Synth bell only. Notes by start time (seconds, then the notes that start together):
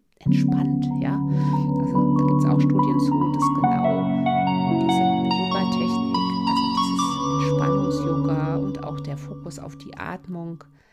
0.28 B5
0.48 F#5
0.91 A#5
1.11 B5
1.53 A#5
1.95 B5
2.16 C#6
2.79 B5
3.11 A#5
3.21 B5
3.42 C#6
3.64 F#5
3.84 E5
4.26 F#5
4.47 A#5
4.89 F#5
5.31 A#5
5.51 C#6
6.14 B5
6.47 A#5
6.57 B5
6.77 C#6
6.99 D6